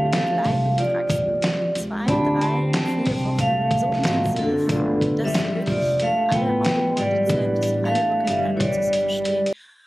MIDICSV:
0, 0, Header, 1, 6, 480
1, 0, Start_track
1, 0, Tempo, 652174
1, 1532, Time_signature, 4, 2, 24, 8
1, 7013, End_track
2, 0, Start_track
2, 0, Title_t, "Vibraphone"
2, 0, Program_c, 0, 11
2, 0, Note_on_c, 0, 77, 87
2, 101, Note_off_c, 0, 77, 0
2, 110, Note_on_c, 0, 77, 81
2, 552, Note_off_c, 0, 77, 0
2, 587, Note_on_c, 0, 74, 74
2, 1270, Note_off_c, 0, 74, 0
2, 1546, Note_on_c, 0, 83, 97
2, 1786, Note_off_c, 0, 83, 0
2, 1787, Note_on_c, 0, 81, 99
2, 2020, Note_off_c, 0, 81, 0
2, 2029, Note_on_c, 0, 81, 90
2, 2471, Note_off_c, 0, 81, 0
2, 2507, Note_on_c, 0, 77, 103
2, 3229, Note_on_c, 0, 69, 86
2, 3241, Note_off_c, 0, 77, 0
2, 3865, Note_on_c, 0, 76, 90
2, 3872, Note_off_c, 0, 69, 0
2, 4192, Note_off_c, 0, 76, 0
2, 4196, Note_on_c, 0, 74, 80
2, 4431, Note_off_c, 0, 74, 0
2, 4431, Note_on_c, 0, 77, 94
2, 4668, Note_on_c, 0, 79, 92
2, 4669, Note_off_c, 0, 77, 0
2, 5153, Note_on_c, 0, 74, 80
2, 5154, Note_off_c, 0, 79, 0
2, 5780, Note_on_c, 0, 77, 87
2, 5794, Note_off_c, 0, 74, 0
2, 6061, Note_off_c, 0, 77, 0
2, 6070, Note_on_c, 0, 77, 64
2, 6100, Note_off_c, 0, 77, 0
2, 6107, Note_on_c, 0, 76, 75
2, 6308, Note_off_c, 0, 76, 0
2, 6308, Note_on_c, 0, 73, 55
2, 6339, Note_off_c, 0, 73, 0
2, 6342, Note_on_c, 0, 74, 79
2, 7013, Note_off_c, 0, 74, 0
2, 7013, End_track
3, 0, Start_track
3, 0, Title_t, "Upright piano"
3, 0, Program_c, 1, 0
3, 0, Note_on_c, 1, 60, 56
3, 0, Note_on_c, 1, 62, 55
3, 0, Note_on_c, 1, 65, 54
3, 0, Note_on_c, 1, 67, 68
3, 1494, Note_off_c, 1, 60, 0
3, 1502, Note_off_c, 1, 62, 0
3, 1510, Note_off_c, 1, 65, 0
3, 1514, Note_on_c, 1, 60, 59
3, 1518, Note_off_c, 1, 67, 0
3, 1530, Note_on_c, 1, 62, 52
3, 1544, Note_on_c, 1, 65, 50
3, 1561, Note_on_c, 1, 67, 64
3, 2934, Note_off_c, 1, 60, 0
3, 2942, Note_off_c, 1, 62, 0
3, 2950, Note_off_c, 1, 65, 0
3, 2958, Note_off_c, 1, 67, 0
3, 2966, Note_on_c, 1, 46, 60
3, 2972, Note_on_c, 1, 60, 52
3, 2983, Note_on_c, 1, 75, 55
3, 2989, Note_on_c, 1, 66, 64
3, 3429, Note_on_c, 1, 57, 65
3, 3447, Note_on_c, 1, 58, 44
3, 3449, Note_off_c, 1, 46, 0
3, 3452, Note_off_c, 1, 60, 0
3, 3458, Note_off_c, 1, 75, 0
3, 3461, Note_off_c, 1, 66, 0
3, 3463, Note_on_c, 1, 62, 56
3, 3481, Note_on_c, 1, 65, 64
3, 3495, Note_on_c, 1, 59, 55
3, 3510, Note_off_c, 1, 58, 0
3, 4617, Note_off_c, 1, 57, 0
3, 4634, Note_off_c, 1, 62, 0
3, 4643, Note_off_c, 1, 59, 0
3, 4643, Note_off_c, 1, 65, 0
3, 4647, Note_on_c, 1, 57, 50
3, 4655, Note_on_c, 1, 59, 44
3, 4662, Note_on_c, 1, 64, 42
3, 4673, Note_on_c, 1, 65, 54
3, 5352, Note_on_c, 1, 55, 62
3, 5356, Note_off_c, 1, 59, 0
3, 5367, Note_on_c, 1, 59, 58
3, 5370, Note_off_c, 1, 57, 0
3, 5377, Note_off_c, 1, 64, 0
3, 5383, Note_off_c, 1, 65, 0
3, 5384, Note_on_c, 1, 62, 57
3, 5400, Note_on_c, 1, 52, 67
3, 7013, Note_off_c, 1, 52, 0
3, 7013, Note_off_c, 1, 55, 0
3, 7013, Note_off_c, 1, 59, 0
3, 7013, Note_off_c, 1, 62, 0
3, 7013, End_track
4, 0, Start_track
4, 0, Title_t, "Clean electric guitar"
4, 0, Program_c, 2, 27
4, 0, Note_on_c, 2, 57, 76
4, 80, Note_off_c, 2, 57, 0
4, 100, Note_on_c, 2, 57, 72
4, 547, Note_off_c, 2, 57, 0
4, 579, Note_on_c, 2, 53, 64
4, 1266, Note_off_c, 2, 53, 0
4, 1536, Note_on_c, 2, 62, 92
4, 1757, Note_off_c, 2, 62, 0
4, 1781, Note_on_c, 2, 60, 80
4, 2000, Note_off_c, 2, 60, 0
4, 2021, Note_on_c, 2, 60, 82
4, 2468, Note_off_c, 2, 60, 0
4, 2504, Note_on_c, 2, 57, 85
4, 3189, Note_off_c, 2, 57, 0
4, 3224, Note_on_c, 2, 50, 77
4, 3821, Note_off_c, 2, 50, 0
4, 3856, Note_on_c, 2, 55, 82
4, 4156, Note_off_c, 2, 55, 0
4, 4183, Note_on_c, 2, 53, 69
4, 4401, Note_off_c, 2, 53, 0
4, 4428, Note_on_c, 2, 57, 80
4, 4644, Note_off_c, 2, 57, 0
4, 4663, Note_on_c, 2, 59, 78
4, 5108, Note_off_c, 2, 59, 0
4, 5140, Note_on_c, 2, 55, 70
4, 5739, Note_off_c, 2, 55, 0
4, 5773, Note_on_c, 2, 57, 75
4, 6039, Note_off_c, 2, 57, 0
4, 6060, Note_on_c, 2, 57, 48
4, 6093, Note_off_c, 2, 57, 0
4, 6106, Note_on_c, 2, 55, 69
4, 6288, Note_off_c, 2, 55, 0
4, 6303, Note_on_c, 2, 52, 52
4, 6334, Note_off_c, 2, 52, 0
4, 6340, Note_on_c, 2, 55, 68
4, 7013, Note_off_c, 2, 55, 0
4, 7013, End_track
5, 0, Start_track
5, 0, Title_t, "Upright bass"
5, 0, Program_c, 3, 32
5, 335, Note_on_c, 3, 36, 88
5, 553, Note_off_c, 3, 36, 0
5, 805, Note_on_c, 3, 40, 81
5, 1027, Note_off_c, 3, 40, 0
5, 1291, Note_on_c, 3, 37, 81
5, 1510, Note_off_c, 3, 37, 0
5, 1530, Note_on_c, 3, 38, 89
5, 1982, Note_off_c, 3, 38, 0
5, 2256, Note_on_c, 3, 36, 77
5, 2945, Note_off_c, 3, 36, 0
5, 2976, Note_on_c, 3, 32, 96
5, 3193, Note_off_c, 3, 32, 0
5, 3214, Note_on_c, 3, 30, 79
5, 3432, Note_off_c, 3, 30, 0
5, 3453, Note_on_c, 3, 31, 91
5, 3903, Note_off_c, 3, 31, 0
5, 4175, Note_on_c, 3, 29, 88
5, 4393, Note_off_c, 3, 29, 0
5, 4648, Note_on_c, 3, 33, 82
5, 4868, Note_off_c, 3, 33, 0
5, 5133, Note_on_c, 3, 32, 78
5, 5351, Note_off_c, 3, 32, 0
5, 5370, Note_on_c, 3, 33, 93
5, 5822, Note_off_c, 3, 33, 0
5, 6092, Note_on_c, 3, 31, 88
5, 6783, Note_off_c, 3, 31, 0
5, 7013, End_track
6, 0, Start_track
6, 0, Title_t, "Drums"
6, 93, Note_on_c, 9, 42, 79
6, 98, Note_on_c, 9, 38, 103
6, 166, Note_off_c, 9, 42, 0
6, 171, Note_off_c, 9, 38, 0
6, 327, Note_on_c, 9, 46, 51
6, 335, Note_on_c, 9, 36, 89
6, 401, Note_off_c, 9, 46, 0
6, 409, Note_off_c, 9, 36, 0
6, 574, Note_on_c, 9, 42, 82
6, 647, Note_off_c, 9, 42, 0
6, 807, Note_on_c, 9, 36, 90
6, 811, Note_on_c, 9, 42, 74
6, 880, Note_off_c, 9, 36, 0
6, 885, Note_off_c, 9, 42, 0
6, 1047, Note_on_c, 9, 42, 78
6, 1059, Note_on_c, 9, 38, 89
6, 1121, Note_off_c, 9, 42, 0
6, 1133, Note_off_c, 9, 38, 0
6, 1291, Note_on_c, 9, 42, 78
6, 1364, Note_off_c, 9, 42, 0
6, 1531, Note_on_c, 9, 36, 112
6, 1531, Note_on_c, 9, 42, 85
6, 1605, Note_off_c, 9, 36, 0
6, 1605, Note_off_c, 9, 42, 0
6, 1777, Note_on_c, 9, 42, 65
6, 1850, Note_off_c, 9, 42, 0
6, 2012, Note_on_c, 9, 42, 72
6, 2017, Note_on_c, 9, 38, 97
6, 2085, Note_off_c, 9, 42, 0
6, 2090, Note_off_c, 9, 38, 0
6, 2248, Note_on_c, 9, 46, 55
6, 2257, Note_on_c, 9, 36, 99
6, 2322, Note_off_c, 9, 46, 0
6, 2330, Note_off_c, 9, 36, 0
6, 2492, Note_on_c, 9, 36, 83
6, 2493, Note_on_c, 9, 42, 83
6, 2565, Note_off_c, 9, 36, 0
6, 2566, Note_off_c, 9, 42, 0
6, 2729, Note_on_c, 9, 36, 90
6, 2732, Note_on_c, 9, 42, 70
6, 2802, Note_off_c, 9, 36, 0
6, 2806, Note_off_c, 9, 42, 0
6, 2887, Note_on_c, 9, 38, 34
6, 2960, Note_off_c, 9, 38, 0
6, 2970, Note_on_c, 9, 42, 80
6, 2982, Note_on_c, 9, 38, 96
6, 3044, Note_off_c, 9, 42, 0
6, 3055, Note_off_c, 9, 38, 0
6, 3133, Note_on_c, 9, 36, 96
6, 3206, Note_off_c, 9, 36, 0
6, 3212, Note_on_c, 9, 42, 82
6, 3285, Note_off_c, 9, 42, 0
6, 3453, Note_on_c, 9, 36, 105
6, 3453, Note_on_c, 9, 42, 80
6, 3526, Note_off_c, 9, 36, 0
6, 3527, Note_off_c, 9, 42, 0
6, 3690, Note_on_c, 9, 36, 89
6, 3696, Note_on_c, 9, 42, 66
6, 3763, Note_off_c, 9, 36, 0
6, 3769, Note_off_c, 9, 42, 0
6, 3933, Note_on_c, 9, 42, 75
6, 3938, Note_on_c, 9, 38, 102
6, 4007, Note_off_c, 9, 42, 0
6, 4012, Note_off_c, 9, 38, 0
6, 4167, Note_on_c, 9, 46, 53
6, 4176, Note_on_c, 9, 36, 97
6, 4241, Note_off_c, 9, 46, 0
6, 4250, Note_off_c, 9, 36, 0
6, 4413, Note_on_c, 9, 42, 81
6, 4486, Note_off_c, 9, 42, 0
6, 4648, Note_on_c, 9, 36, 93
6, 4653, Note_on_c, 9, 42, 73
6, 4722, Note_off_c, 9, 36, 0
6, 4727, Note_off_c, 9, 42, 0
6, 4891, Note_on_c, 9, 42, 76
6, 4902, Note_on_c, 9, 38, 86
6, 4964, Note_off_c, 9, 42, 0
6, 4976, Note_off_c, 9, 38, 0
6, 5129, Note_on_c, 9, 42, 74
6, 5203, Note_off_c, 9, 42, 0
6, 5369, Note_on_c, 9, 42, 82
6, 5370, Note_on_c, 9, 36, 106
6, 5442, Note_off_c, 9, 42, 0
6, 5444, Note_off_c, 9, 36, 0
6, 5613, Note_on_c, 9, 42, 64
6, 5687, Note_off_c, 9, 42, 0
6, 5852, Note_on_c, 9, 42, 75
6, 5926, Note_off_c, 9, 42, 0
6, 6089, Note_on_c, 9, 42, 76
6, 6163, Note_off_c, 9, 42, 0
6, 6330, Note_on_c, 9, 36, 82
6, 6333, Note_on_c, 9, 42, 86
6, 6403, Note_off_c, 9, 36, 0
6, 6407, Note_off_c, 9, 42, 0
6, 6572, Note_on_c, 9, 42, 71
6, 6646, Note_off_c, 9, 42, 0
6, 6810, Note_on_c, 9, 42, 76
6, 6883, Note_off_c, 9, 42, 0
6, 6965, Note_on_c, 9, 42, 52
6, 7013, Note_off_c, 9, 42, 0
6, 7013, End_track
0, 0, End_of_file